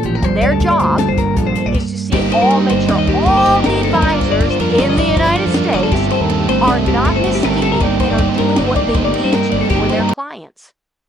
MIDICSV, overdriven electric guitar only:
0, 0, Header, 1, 2, 480
1, 0, Start_track
1, 0, Tempo, 378788
1, 299, Time_signature, 5, 2, 24, 8
1, 12843, End_track
2, 0, Start_track
2, 0, Title_t, "Overdriven electric guitar"
2, 0, Program_c, 0, 29
2, 2687, Note_on_c, 0, 55, 81
2, 2700, Note_on_c, 0, 60, 84
2, 2711, Note_on_c, 0, 67, 93
2, 2716, Note_on_c, 0, 72, 87
2, 2731, Note_on_c, 0, 75, 97
2, 2904, Note_off_c, 0, 75, 0
2, 2919, Note_on_c, 0, 75, 74
2, 2929, Note_off_c, 0, 72, 0
2, 2944, Note_on_c, 0, 72, 63
2, 2946, Note_off_c, 0, 67, 0
2, 2962, Note_on_c, 0, 67, 57
2, 3147, Note_off_c, 0, 55, 0
2, 3156, Note_off_c, 0, 60, 0
2, 3162, Note_on_c, 0, 55, 86
2, 3167, Note_off_c, 0, 67, 0
2, 3172, Note_on_c, 0, 60, 89
2, 3178, Note_off_c, 0, 72, 0
2, 3182, Note_off_c, 0, 75, 0
2, 3182, Note_on_c, 0, 67, 81
2, 3193, Note_on_c, 0, 72, 88
2, 3197, Note_on_c, 0, 75, 92
2, 3387, Note_off_c, 0, 75, 0
2, 3402, Note_on_c, 0, 75, 70
2, 3415, Note_off_c, 0, 72, 0
2, 3430, Note_on_c, 0, 72, 59
2, 3431, Note_off_c, 0, 67, 0
2, 3447, Note_on_c, 0, 67, 50
2, 3636, Note_off_c, 0, 60, 0
2, 3650, Note_off_c, 0, 67, 0
2, 3651, Note_on_c, 0, 60, 65
2, 3654, Note_off_c, 0, 55, 0
2, 3661, Note_off_c, 0, 72, 0
2, 3666, Note_on_c, 0, 67, 74
2, 3677, Note_off_c, 0, 75, 0
2, 3677, Note_on_c, 0, 72, 76
2, 3692, Note_on_c, 0, 75, 83
2, 3876, Note_off_c, 0, 75, 0
2, 3890, Note_off_c, 0, 72, 0
2, 3891, Note_on_c, 0, 75, 85
2, 3901, Note_off_c, 0, 67, 0
2, 3906, Note_on_c, 0, 72, 88
2, 3914, Note_off_c, 0, 60, 0
2, 3916, Note_on_c, 0, 67, 82
2, 3929, Note_on_c, 0, 60, 69
2, 3939, Note_on_c, 0, 55, 75
2, 4107, Note_off_c, 0, 60, 0
2, 4122, Note_on_c, 0, 60, 71
2, 4123, Note_off_c, 0, 67, 0
2, 4136, Note_off_c, 0, 72, 0
2, 4139, Note_on_c, 0, 67, 80
2, 4148, Note_off_c, 0, 75, 0
2, 4152, Note_on_c, 0, 72, 72
2, 4164, Note_on_c, 0, 75, 76
2, 4349, Note_off_c, 0, 75, 0
2, 4364, Note_on_c, 0, 75, 76
2, 4369, Note_off_c, 0, 72, 0
2, 4384, Note_on_c, 0, 72, 66
2, 4389, Note_off_c, 0, 67, 0
2, 4403, Note_off_c, 0, 55, 0
2, 4405, Note_on_c, 0, 67, 58
2, 4594, Note_on_c, 0, 55, 86
2, 4598, Note_off_c, 0, 60, 0
2, 4604, Note_off_c, 0, 67, 0
2, 4613, Note_on_c, 0, 60, 94
2, 4614, Note_off_c, 0, 72, 0
2, 4619, Note_on_c, 0, 67, 93
2, 4621, Note_off_c, 0, 75, 0
2, 4629, Note_on_c, 0, 72, 102
2, 4637, Note_on_c, 0, 75, 102
2, 4829, Note_off_c, 0, 75, 0
2, 4845, Note_on_c, 0, 75, 64
2, 4847, Note_off_c, 0, 72, 0
2, 4862, Note_on_c, 0, 72, 60
2, 4870, Note_off_c, 0, 67, 0
2, 4885, Note_on_c, 0, 67, 52
2, 5075, Note_off_c, 0, 55, 0
2, 5081, Note_off_c, 0, 75, 0
2, 5082, Note_on_c, 0, 58, 95
2, 5085, Note_off_c, 0, 60, 0
2, 5090, Note_off_c, 0, 72, 0
2, 5097, Note_on_c, 0, 62, 87
2, 5101, Note_off_c, 0, 67, 0
2, 5107, Note_on_c, 0, 65, 98
2, 5112, Note_on_c, 0, 70, 102
2, 5124, Note_on_c, 0, 74, 88
2, 5305, Note_off_c, 0, 74, 0
2, 5321, Note_on_c, 0, 74, 75
2, 5330, Note_off_c, 0, 70, 0
2, 5345, Note_on_c, 0, 70, 66
2, 5347, Note_off_c, 0, 65, 0
2, 5362, Note_on_c, 0, 65, 58
2, 5547, Note_off_c, 0, 58, 0
2, 5559, Note_off_c, 0, 62, 0
2, 5562, Note_on_c, 0, 58, 93
2, 5570, Note_off_c, 0, 65, 0
2, 5575, Note_on_c, 0, 62, 89
2, 5578, Note_off_c, 0, 70, 0
2, 5585, Note_on_c, 0, 65, 100
2, 5587, Note_off_c, 0, 74, 0
2, 5594, Note_on_c, 0, 70, 106
2, 5603, Note_on_c, 0, 74, 101
2, 5786, Note_off_c, 0, 74, 0
2, 5801, Note_on_c, 0, 74, 73
2, 5812, Note_off_c, 0, 70, 0
2, 5827, Note_on_c, 0, 70, 66
2, 5829, Note_off_c, 0, 65, 0
2, 5844, Note_on_c, 0, 65, 55
2, 6039, Note_off_c, 0, 62, 0
2, 6052, Note_off_c, 0, 65, 0
2, 6053, Note_off_c, 0, 58, 0
2, 6054, Note_on_c, 0, 62, 71
2, 6067, Note_on_c, 0, 65, 80
2, 6069, Note_off_c, 0, 70, 0
2, 6077, Note_off_c, 0, 74, 0
2, 6084, Note_on_c, 0, 70, 88
2, 6093, Note_on_c, 0, 74, 77
2, 6276, Note_off_c, 0, 74, 0
2, 6291, Note_off_c, 0, 70, 0
2, 6291, Note_on_c, 0, 74, 100
2, 6300, Note_off_c, 0, 65, 0
2, 6307, Note_on_c, 0, 70, 84
2, 6310, Note_off_c, 0, 62, 0
2, 6315, Note_on_c, 0, 65, 82
2, 6325, Note_on_c, 0, 62, 72
2, 6331, Note_on_c, 0, 58, 81
2, 6529, Note_off_c, 0, 62, 0
2, 6545, Note_on_c, 0, 62, 69
2, 6548, Note_off_c, 0, 65, 0
2, 6560, Note_off_c, 0, 70, 0
2, 6563, Note_on_c, 0, 65, 85
2, 6570, Note_off_c, 0, 74, 0
2, 6575, Note_on_c, 0, 70, 81
2, 6585, Note_on_c, 0, 74, 95
2, 6769, Note_off_c, 0, 74, 0
2, 6784, Note_on_c, 0, 74, 80
2, 6793, Note_off_c, 0, 70, 0
2, 6797, Note_off_c, 0, 58, 0
2, 6808, Note_off_c, 0, 65, 0
2, 6808, Note_on_c, 0, 70, 73
2, 6823, Note_on_c, 0, 65, 61
2, 7011, Note_off_c, 0, 62, 0
2, 7015, Note_on_c, 0, 58, 100
2, 7017, Note_off_c, 0, 65, 0
2, 7026, Note_on_c, 0, 62, 104
2, 7027, Note_off_c, 0, 70, 0
2, 7033, Note_on_c, 0, 65, 102
2, 7040, Note_off_c, 0, 74, 0
2, 7042, Note_on_c, 0, 70, 99
2, 7055, Note_on_c, 0, 74, 104
2, 7245, Note_off_c, 0, 74, 0
2, 7261, Note_on_c, 0, 74, 64
2, 7266, Note_off_c, 0, 70, 0
2, 7281, Note_on_c, 0, 70, 59
2, 7283, Note_off_c, 0, 65, 0
2, 7298, Note_on_c, 0, 65, 55
2, 7484, Note_off_c, 0, 58, 0
2, 7487, Note_off_c, 0, 74, 0
2, 7490, Note_off_c, 0, 62, 0
2, 7490, Note_on_c, 0, 57, 91
2, 7497, Note_off_c, 0, 70, 0
2, 7506, Note_off_c, 0, 65, 0
2, 7506, Note_on_c, 0, 60, 99
2, 7522, Note_on_c, 0, 64, 107
2, 7531, Note_on_c, 0, 69, 94
2, 7718, Note_off_c, 0, 69, 0
2, 7733, Note_on_c, 0, 69, 74
2, 7739, Note_off_c, 0, 64, 0
2, 7755, Note_on_c, 0, 64, 76
2, 7765, Note_off_c, 0, 60, 0
2, 7770, Note_on_c, 0, 60, 66
2, 7951, Note_off_c, 0, 57, 0
2, 7966, Note_on_c, 0, 57, 92
2, 7979, Note_off_c, 0, 60, 0
2, 7980, Note_off_c, 0, 64, 0
2, 7984, Note_on_c, 0, 60, 94
2, 7991, Note_off_c, 0, 69, 0
2, 7995, Note_on_c, 0, 64, 101
2, 8007, Note_on_c, 0, 69, 111
2, 8190, Note_off_c, 0, 69, 0
2, 8205, Note_on_c, 0, 69, 69
2, 8214, Note_off_c, 0, 64, 0
2, 8230, Note_on_c, 0, 64, 62
2, 8243, Note_off_c, 0, 60, 0
2, 8248, Note_on_c, 0, 60, 62
2, 8430, Note_off_c, 0, 57, 0
2, 8446, Note_on_c, 0, 57, 74
2, 8453, Note_off_c, 0, 60, 0
2, 8459, Note_on_c, 0, 60, 72
2, 8460, Note_off_c, 0, 64, 0
2, 8468, Note_off_c, 0, 69, 0
2, 8475, Note_on_c, 0, 64, 81
2, 8483, Note_on_c, 0, 69, 81
2, 8660, Note_off_c, 0, 69, 0
2, 8675, Note_on_c, 0, 69, 92
2, 8679, Note_off_c, 0, 64, 0
2, 8694, Note_on_c, 0, 64, 88
2, 8699, Note_off_c, 0, 60, 0
2, 8702, Note_off_c, 0, 57, 0
2, 8704, Note_on_c, 0, 60, 75
2, 8717, Note_on_c, 0, 57, 75
2, 8902, Note_off_c, 0, 57, 0
2, 8918, Note_on_c, 0, 57, 77
2, 8927, Note_off_c, 0, 60, 0
2, 8931, Note_off_c, 0, 64, 0
2, 8932, Note_on_c, 0, 60, 72
2, 8943, Note_off_c, 0, 69, 0
2, 8946, Note_on_c, 0, 64, 78
2, 8958, Note_on_c, 0, 69, 96
2, 9148, Note_off_c, 0, 69, 0
2, 9163, Note_on_c, 0, 69, 68
2, 9168, Note_off_c, 0, 64, 0
2, 9183, Note_on_c, 0, 64, 68
2, 9195, Note_off_c, 0, 60, 0
2, 9200, Note_on_c, 0, 60, 61
2, 9380, Note_off_c, 0, 57, 0
2, 9395, Note_on_c, 0, 57, 90
2, 9407, Note_off_c, 0, 60, 0
2, 9410, Note_off_c, 0, 64, 0
2, 9412, Note_on_c, 0, 60, 101
2, 9419, Note_off_c, 0, 69, 0
2, 9425, Note_on_c, 0, 64, 93
2, 9435, Note_on_c, 0, 69, 103
2, 9612, Note_off_c, 0, 69, 0
2, 9627, Note_on_c, 0, 69, 73
2, 9639, Note_off_c, 0, 64, 0
2, 9654, Note_on_c, 0, 64, 67
2, 9666, Note_off_c, 0, 60, 0
2, 9672, Note_on_c, 0, 60, 57
2, 9870, Note_off_c, 0, 69, 0
2, 9873, Note_off_c, 0, 57, 0
2, 9879, Note_on_c, 0, 55, 80
2, 9883, Note_off_c, 0, 64, 0
2, 9891, Note_off_c, 0, 60, 0
2, 9896, Note_on_c, 0, 60, 82
2, 9909, Note_on_c, 0, 63, 94
2, 9917, Note_on_c, 0, 67, 93
2, 10124, Note_off_c, 0, 67, 0
2, 10129, Note_on_c, 0, 67, 74
2, 10142, Note_off_c, 0, 63, 0
2, 10147, Note_on_c, 0, 63, 68
2, 10162, Note_off_c, 0, 60, 0
2, 10167, Note_on_c, 0, 60, 62
2, 10350, Note_off_c, 0, 55, 0
2, 10355, Note_on_c, 0, 55, 93
2, 10364, Note_off_c, 0, 60, 0
2, 10369, Note_on_c, 0, 60, 94
2, 10378, Note_off_c, 0, 63, 0
2, 10383, Note_on_c, 0, 63, 83
2, 10390, Note_off_c, 0, 67, 0
2, 10395, Note_on_c, 0, 67, 98
2, 10586, Note_off_c, 0, 67, 0
2, 10591, Note_on_c, 0, 67, 70
2, 10613, Note_off_c, 0, 63, 0
2, 10618, Note_on_c, 0, 63, 63
2, 10633, Note_off_c, 0, 60, 0
2, 10638, Note_on_c, 0, 60, 64
2, 10842, Note_off_c, 0, 55, 0
2, 10847, Note_on_c, 0, 55, 73
2, 10856, Note_off_c, 0, 60, 0
2, 10861, Note_on_c, 0, 60, 74
2, 10871, Note_off_c, 0, 63, 0
2, 10876, Note_on_c, 0, 63, 86
2, 10879, Note_off_c, 0, 67, 0
2, 10884, Note_on_c, 0, 67, 87
2, 11060, Note_off_c, 0, 67, 0
2, 11075, Note_off_c, 0, 63, 0
2, 11075, Note_on_c, 0, 67, 89
2, 11090, Note_on_c, 0, 63, 83
2, 11091, Note_off_c, 0, 60, 0
2, 11101, Note_off_c, 0, 55, 0
2, 11106, Note_on_c, 0, 60, 81
2, 11117, Note_on_c, 0, 55, 69
2, 11315, Note_off_c, 0, 55, 0
2, 11327, Note_off_c, 0, 60, 0
2, 11330, Note_on_c, 0, 55, 69
2, 11340, Note_off_c, 0, 63, 0
2, 11342, Note_on_c, 0, 60, 74
2, 11350, Note_off_c, 0, 67, 0
2, 11356, Note_on_c, 0, 63, 82
2, 11365, Note_on_c, 0, 67, 82
2, 11552, Note_off_c, 0, 67, 0
2, 11567, Note_on_c, 0, 67, 73
2, 11576, Note_off_c, 0, 63, 0
2, 11591, Note_on_c, 0, 63, 66
2, 11594, Note_off_c, 0, 60, 0
2, 11610, Note_on_c, 0, 60, 61
2, 11795, Note_off_c, 0, 55, 0
2, 11811, Note_on_c, 0, 55, 94
2, 11813, Note_off_c, 0, 60, 0
2, 11828, Note_on_c, 0, 60, 81
2, 11831, Note_off_c, 0, 63, 0
2, 11841, Note_off_c, 0, 67, 0
2, 11846, Note_on_c, 0, 63, 92
2, 11857, Note_on_c, 0, 67, 98
2, 12032, Note_off_c, 0, 67, 0
2, 12048, Note_on_c, 0, 67, 59
2, 12056, Note_off_c, 0, 63, 0
2, 12071, Note_off_c, 0, 60, 0
2, 12071, Note_on_c, 0, 63, 58
2, 12086, Note_on_c, 0, 60, 47
2, 12270, Note_off_c, 0, 55, 0
2, 12280, Note_off_c, 0, 67, 0
2, 12282, Note_off_c, 0, 60, 0
2, 12286, Note_on_c, 0, 55, 94
2, 12292, Note_off_c, 0, 63, 0
2, 12298, Note_on_c, 0, 60, 90
2, 12312, Note_on_c, 0, 63, 86
2, 12324, Note_on_c, 0, 67, 93
2, 12510, Note_off_c, 0, 67, 0
2, 12525, Note_on_c, 0, 67, 67
2, 12537, Note_off_c, 0, 63, 0
2, 12552, Note_off_c, 0, 60, 0
2, 12552, Note_on_c, 0, 63, 64
2, 12567, Note_on_c, 0, 60, 60
2, 12751, Note_off_c, 0, 55, 0
2, 12764, Note_off_c, 0, 60, 0
2, 12766, Note_on_c, 0, 55, 79
2, 12774, Note_off_c, 0, 63, 0
2, 12779, Note_on_c, 0, 60, 82
2, 12786, Note_off_c, 0, 67, 0
2, 12789, Note_on_c, 0, 63, 89
2, 12801, Note_on_c, 0, 67, 97
2, 12843, Note_off_c, 0, 55, 0
2, 12843, Note_off_c, 0, 60, 0
2, 12843, Note_off_c, 0, 63, 0
2, 12843, Note_off_c, 0, 67, 0
2, 12843, End_track
0, 0, End_of_file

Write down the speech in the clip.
and their job is to see all, make sure all the advisors in the United States are not misleading and are doing what they need to for their clients.